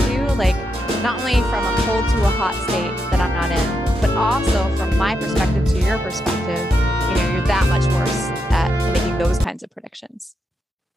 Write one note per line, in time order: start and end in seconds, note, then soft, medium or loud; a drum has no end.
0.00 0.24 G1 loud
0.00 0.25 A#2 medium
0.00 0.40 G3 medium
0.00 1.30 G3 medium
0.00 0.40 A#3 medium
0.00 1.30 A#3 medium
0.00 0.40 C#4 medium
0.00 0.43 C#4 medium
0.00 1.30 C#4 medium
0.00 0.41 F4 medium
0.00 1.30 F4 medium
0.00 0.40 G4 medium
0.00 0.41 A#4 medium
0.00 0.44 A#4 medium
0.00 1.30 A#4 medium
0.29 0.42 A1 medium
0.29 kick loud
0.29 closed hi-hat medium
0.29 tambourine medium
0.44 0.82 A#1 loud
0.44 1.30 C#4 medium
0.44 0.72 G4 medium
0.44 kick loud
0.44 closed hi-hat loud
0.44 tambourine medium
0.73 1.30 F4 medium
0.73 1.29 G4 medium
0.73 1.33 C5 loud
0.73 snare soft
0.73 closed hi-hat medium
0.73 tambourine medium
0.88 1.26 F#1 loud
0.88 snare loud
0.88 clap medium
0.88 closed hi-hat medium
0.88 tambourine medium
1.18 closed hi-hat medium
1.18 tambourine medium
1.33 1.78 G1 loud
1.33 2.04 G2 medium
1.33 1.50 G3 medium
1.33 3.09 G3 medium
1.33 3.09 A#3 medium
1.33 1.50 A#3 medium
1.33 3.09 D4 medium
1.33 1.50 D4 medium
1.33 2.19 D4 medium
1.33 3.09 F4 medium
1.33 1.50 F4 medium
1.33 2.19 F4 medium
1.33 3.09 G4 medium
1.33 1.50 A4 loud
1.33 2.23 A#4 loud
1.33 kick loud
1.33 closed hi-hat medium
1.33 tambourine medium
1.62 1.67 G3 medium
1.62 1.67 A#3 medium
1.62 1.67 D4 medium
1.62 1.67 F4 medium
1.62 1.67 C5 medium
1.62 closed hi-hat medium
1.62 tambourine medium
1.70 2.19 G3 medium
1.70 2.19 A#3 medium
1.70 2.19 D4 medium
1.70 2.19 F4 medium
1.70 2.19 A5 medium
1.77 2.03 A#1 loud
1.77 kick medium
1.77 snare loud
1.77 clap loud
1.77 closed hi-hat medium
1.77 tambourine medium
2.07 2.21 C2 loud
2.07 kick medium
2.07 closed hi-hat medium
2.07 tambourine medium
2.15 snare soft
2.23 2.48 D2 loud
2.23 2.67 D4 medium
2.23 2.67 F4 medium
2.23 2.65 A4 loud
2.23 kick loud
2.23 closed hi-hat loud
2.23 tambourine medium
2.52 2.65 A#1 medium
2.52 snare soft
2.52 closed hi-hat medium
2.52 tambourine medium
2.68 3.06 B1 loud
2.68 3.10 D4 medium
2.68 3.10 F4 medium
2.68 3.10 A4 medium
2.68 snare loud
2.68 clap loud
2.68 closed hi-hat medium
2.68 tambourine medium
2.97 closed hi-hat medium
2.97 tambourine medium
3.12 3.57 C2 loud
3.12 3.83 C3 medium
3.12 4.00 F3 medium
3.12 3.29 G3 medium
3.12 4.00 A#3 medium
3.12 3.57 A#3 medium
3.12 3.29 C4 medium
3.12 4.00 C4 medium
3.12 3.29 D4 medium
3.12 4.00 D4 medium
3.12 3.57 D4 medium
3.12 3.29 F4 medium
3.12 3.57 G4 loud
3.12 4.00 G4 medium
3.12 3.29 A#4 loud
3.12 kick loud
3.12 closed hi-hat medium
3.12 tambourine medium
3.41 3.46 G3 medium
3.41 3.46 C4 medium
3.41 3.46 D4 medium
3.41 3.46 F4 medium
3.41 3.46 G4 medium
3.41 closed hi-hat medium
3.41 tambourine medium
3.49 3.98 G3 medium
3.49 3.98 C4 medium
3.49 3.98 D4 medium
3.49 3.98 F4 medium
3.49 3.99 A#4 medium
3.56 3.82 A#1 loud
3.56 3.99 A#3 medium
3.56 3.99 D4 medium
3.56 4.02 F4 medium
3.56 kick medium
3.56 snare loud
3.56 clap loud
3.56 closed hi-hat medium
3.56 tambourine loud
3.86 4.00 G1 medium
3.86 kick loud
3.86 closed hi-hat medium
3.86 tambourine medium
3.94 snare soft
4.01 4.40 A1 loud
4.01 4.72 A2 medium
4.01 4.91 E3 medium
4.01 4.90 G3 medium
4.01 4.79 A3 medium
4.01 4.90 A3 medium
4.01 4.79 C#4 medium
4.01 4.88 C#4 medium
4.01 4.91 C#4 medium
4.01 4.80 E4 medium
4.01 4.30 E4 medium
4.01 4.80 G4 medium
4.01 4.90 G4 medium
4.01 4.32 A4 loud
4.01 4.10 A#4 medium
4.01 kick loud
4.01 closed hi-hat loud
4.01 tambourine medium
4.08 4.82 C#5 medium
4.31 4.75 E4 medium
4.31 4.88 G4 medium
4.31 4.73 C#5 loud
4.31 closed hi-hat medium
4.31 tambourine medium
4.47 4.85 C#2 loud
4.47 kick medium
4.47 snare loud
4.47 clap medium
4.47 closed hi-hat medium
4.47 tambourine medium
4.76 5.62 E4 medium
4.76 5.62 F4 medium
4.76 5.60 C5 medium
4.76 closed hi-hat medium
4.76 tambourine medium
4.91 5.30 D2 loud
4.91 6.68 C3 medium
4.91 5.62 D3 medium
4.91 6.68 D3 medium
4.91 5.08 A3 medium
4.91 6.68 A3 medium
4.91 6.68 C4 medium
4.91 5.08 D4 medium
4.91 5.09 E4 medium
4.91 5.09 F4 medium
4.91 5.09 C5 loud
4.91 6.68 E5 medium
4.91 kick loud
4.91 closed hi-hat medium
4.91 tambourine medium
5.20 5.25 A3 medium
5.20 5.25 D4 medium
5.20 5.25 E4 medium
5.20 5.25 F4 medium
5.20 5.26 C5 medium
5.20 closed hi-hat medium
5.20 tambourine medium
5.28 5.78 F3 medium
5.28 5.78 A3 medium
5.28 5.78 D4 medium
5.28 5.78 A4 loud
5.28 5.78 E5 medium
5.36 5.62 C2 loud
5.36 kick medium
5.36 snare loud
5.36 clap loud
5.36 closed hi-hat medium
5.36 tambourine loud
5.66 5.79 D2 loud
5.66 kick loud
5.66 closed hi-hat medium
5.66 tambourine medium
5.74 snare soft
5.81 6.20 E2 loud
5.81 6.24 C4 medium
5.81 6.25 F4 medium
5.81 6.09 A4 medium
5.81 kick loud
5.81 closed hi-hat loud
5.81 tambourine medium
6.10 6.24 A4 medium
6.10 closed hi-hat medium
6.10 tambourine medium
6.25 6.64 F2 medium
6.25 6.67 C4 medium
6.25 6.68 F4 medium
6.25 6.68 A4 loud
6.25 snare loud
6.25 clap loud
6.25 closed hi-hat loud
6.25 tambourine medium
6.56 closed hi-hat medium
6.56 tambourine medium
6.71 7.09 A#1 loud
6.71 7.41 A#2 medium
6.71 7.59 D3 medium
6.71 7.59 F3 medium
6.71 6.88 A#3 medium
6.71 7.59 A#3 medium
6.71 6.88 D4 medium
6.71 7.57 D4 medium
6.71 7.59 F4 medium
6.71 6.88 F4 medium
6.71 7.57 F4 medium
6.71 6.88 A4 medium
6.71 7.16 A#4 loud
6.71 6.88 D5 loud
6.71 kick loud
6.71 closed hi-hat medium
6.71 tambourine medium
7.00 7.05 A#3 medium
7.00 7.05 D4 medium
7.00 7.05 F4 medium
7.00 7.05 A4 medium
7.00 7.05 E5 medium
7.00 closed hi-hat medium
7.00 tambourine medium
7.07 7.57 A#3 medium
7.07 7.57 D4 medium
7.07 7.57 F4 medium
7.07 7.57 A4 medium
7.07 7.12 C#5 medium
7.14 7.41 C2 loud
7.14 7.45 C5 loud
7.14 7.60 D5 medium
7.14 kick loud
7.14 snare loud
7.14 clap loud
7.14 closed hi-hat medium
7.14 tambourine loud
7.45 7.59 A#1 medium
7.45 7.61 D5 loud
7.45 kick loud
7.45 closed hi-hat medium
7.45 tambourine medium
7.53 snare soft
7.60 7.99 C2 loud
7.60 8.31 C3 medium
7.60 8.49 D3 medium
7.60 8.49 G3 medium
7.60 8.38 A#3 medium
7.60 8.49 A#3 medium
7.60 8.49 C4 medium
7.60 8.38 D4 medium
7.60 8.38 F4 medium
7.60 8.49 F4 medium
7.60 8.47 F4 medium
7.60 8.38 G4 medium
7.60 7.89 G4 medium
7.60 8.38 C5 loud
7.60 7.91 C5 loud
7.60 kick loud
7.60 closed hi-hat loud
7.60 tambourine medium
7.90 8.47 A#3 medium
7.90 8.47 D4 medium
7.90 8.51 G4 loud
7.90 snare soft
7.90 closed hi-hat medium
7.90 tambourine medium
8.05 8.44 B1 medium
8.05 snare loud
8.05 clap medium
8.05 closed hi-hat medium
8.05 tambourine medium
8.35 closed hi-hat medium
8.35 tambourine medium
8.50 8.89 C2 loud
8.50 9.21 C3 medium
8.50 9.38 A3 medium
8.50 9.37 A3 medium
8.50 9.38 C4 medium
8.50 9.37 C4 medium
8.50 8.57 E4 medium
8.50 8.67 F4 medium
8.50 9.36 F4 loud
8.50 8.67 A4 medium
8.50 8.67 C5 medium
8.50 kick loud
8.50 closed hi-hat medium
8.50 tambourine medium
8.56 9.41 F4 medium
8.79 8.84 F4 medium
8.79 8.84 A4 medium
8.79 8.84 C5 medium
8.79 closed hi-hat medium
8.79 tambourine medium
8.87 9.36 F4 medium
8.87 9.36 A4 medium
8.87 9.37 D5 medium
8.95 9.20 A1 loud
8.95 kick loud
8.95 snare loud
8.95 clap loud
8.95 closed hi-hat medium
8.95 tambourine loud
9.25 9.38 A#1 loud
9.25 kick loud
9.25 closed hi-hat medium
9.25 tambourine medium
9.40 9.44 C2 loud
9.40 9.44 C3 medium
9.40 9.44 E3 medium
9.40 9.44 A#3 medium
9.40 9.44 C4 medium
9.40 9.44 D4 medium
9.40 9.44 E4 medium
9.40 9.44 A4 medium
9.40 9.44 C5 loud
9.40 kick loud
9.40 closed hi-hat loud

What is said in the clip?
do, like not only from a cold to a hot state that I'm not in, but also from my perspective to your perspective, you know, you're that much worse at making those kinds of predictions.